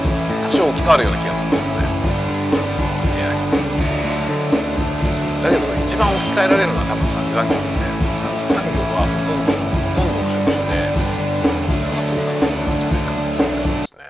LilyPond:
<<
  \new Staff \with { instrumentName = "Overdriven electric guitar" } { \time 4/4 \key a \mixolydian \tempo 4 = 121 <a, e a cis' e'>4 <e a cis' e'>8 <a cis' e'>8 <e a cis' e'>4 <a, e a cis' e'>8 <a cis' e'>8 | <g, d g b d'>4 <d g b d'>8 <g b d'>8 <d g b d'>4 <g, d g b d'>8 <d fis a d'>8 | <d fis a d'>4 <d fis a d'>8 <fis a d'>8 <d fis a d'>4 <d fis a d'>8 <fis a d'>8 | <a, e a cis' e'>4 <e a cis' e'>8 <a cis' e'>8 <e a cis' e'>4 <a, e a cis' e'>8 <a cis' e'>8 |
<a, e a cis' e'>4 <e a cis' e'>8 <a cis' e'>8 <e a cis' e'>4 <a, e a cis' e'>8 <a cis' e'>8 | <g, d g b d'>4 <d g b d'>8 <g b d'>8 <d g b d'>4 <g, d g b d'>8 <d fis a d'>8 | <d fis a d'>4 <d fis a d'>8 <fis a d'>8 <d fis a d'>4 <d fis a d'>8 <fis a d'>8 | }
  \new Staff \with { instrumentName = "Picked electric bass" } { \clef bass \time 4/4 \key a \mixolydian a,,8 a,8 a,,8 a,,8 a,,8 a,,8 g,,8 fis,,8 | g,,8 g,8 g,,8 g,,8 g,,8 g,,8 cis,8 d,8 | d,8 d8 d,8 d,8 d,8 d,8 b,,8 b,,8 | a,,8 a,8 a,,8 a,,8 a,,8 a,,8 g,,8 a,,8 |
a,,8 a,8 a,,8 a,,8 a,,8 a,,8 g,,8 fis,,8 | g,,8 g,8 g,,8 g,,8 g,,8 g,,8 e,,8 d,8 | d,8 d8 d,8 d,8 d,8 d,8 b,,8 b,,8 | }
  \new DrumStaff \with { instrumentName = "Drums" } \drummode { \time 4/4 <hho bd>4 <hho sn>8 bd8 <hho bd>4 <hho sn>8 bd8 | <hho bd>4 <hho sn>8 bd8 <hho bd>4 <hho sn>8 <cymc bd>8 | r4 <hho sn>8 bd8 <hho bd>4 <hho sn>8 bd8 | <cymc bd>4 <hho sn>8 bd8 <hho bd>4 <hho sn>8 bd8 |
<hho bd>4 <hho sn>8 bd8 <hho bd>4 <hho sn>8 bd8 | <hho bd>4 <hho sn>8 bd8 <hho bd>4 <hho sn>8 bd8 | hho4 <hho sn>8 bd8 <hho bd>4 <hho sn>8 bd8 | }
>>